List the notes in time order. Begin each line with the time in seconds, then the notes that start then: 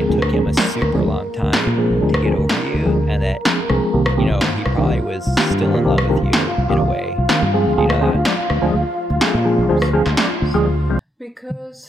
Already playing: A#4 A#5
0.08 D2 F3 G#3 C4 D4 G#4
0.22 cross-stick
0.33 F3 G#3 C4 D4 G#4
0.46 D2
0.57 F3 G#3 C4 D4 D5, snare
0.82 D2, cross-stick
0.93 D2 F3 G#3 C4 D4 G#4
1.06 D2
1.42 D2
1.53 F3 G#3 C4 D4 G#4, snare
1.66 A#2
1.78 F3 G#3 C4 D4 G#4
1.90 C2
2.01 D2 F3 G#3 C4 D4 G#4
2.14 cross-stick
2.25 F3 G#3 C4 D4 G#4
2.38 D2
2.49 F3 G#3 C4 D4 D5, snare
2.74 D2
2.85 D2 F3 G#3 C4 D4 G#4
3.22 C2
3.45 F3 G#3 C4 D4 G#4, snare
3.69 C2 F3 G#3 C4 D4 G#4, cross-stick
3.93 C2 D#3 A#3 C4 D4 F4 G4 F5, maracas
4.06 cross-stick
4.17 D#3 A#3 C4 D4 G4
4.30 C2, maracas
4.41 D#3 A#3 C4 D4 C5, snare
4.66 C2, cross-stick
4.77 C2 D#3 A#3 C4 D4 G4, maracas
4.90 C2, maracas
5.02 maracas
5.25 C2, maracas
5.37 D#3 A#3 C4 D4 G4, snare
5.50 G2
5.61 D#3 A#3 C4 D4 G4
5.74 A#2, maracas
5.85 C2 D#3 A#3 C4 D4 G4, maracas
5.98 cross-stick
6.09 D#3 A#3 C4 D4 G4
6.21 C2, maracas
6.33 D#3 A#3 C4 D4 C5, snare
6.58 C2
6.69 C2 D#3 A#3 C4 D4 G4, maracas
6.81 C2, maracas
6.93 maracas
7.18 C2, maracas
7.29 D#3 A#3 C4 D4 G4, snare
7.42 G2
7.53 F3 G#3 C4 D4 G#4
7.66 D2, maracas
7.78 D2 F3 G#3 C4 D4 G#4, maracas
7.90 cross-stick
8.01 F3 G#3 C4 D4 G#4
8.14 D2, maracas
8.25 F3 G#3 C4 D4 D5, snare
8.50 D2, cross-stick
8.61 D2 F3 G#3 C4 D4 G#4, maracas
8.73 D2, maracas
8.87 maracas
9.10 D2, maracas
9.21 F3 G#3 C4 D4 G#4, snare
9.34 A#2
9.44 F3 G#3 C4 D4 G#4
9.58 C2, maracas
9.69 D2 F3 G#3 C4 D4 G#4, maracas
9.82 cross-stick, maracas
9.93 F3 G#3 C4 D4 G#4
10.06 D2, snare, maracas
10.17 F3 G#3 C4 D4 D5, snare
10.42 D2
10.54 D2 F3 G#3 C4 D4 G#4, maracas
10.65 maracas
10.78 maracas
10.90 C2 F3 G#3 C4 D4 C5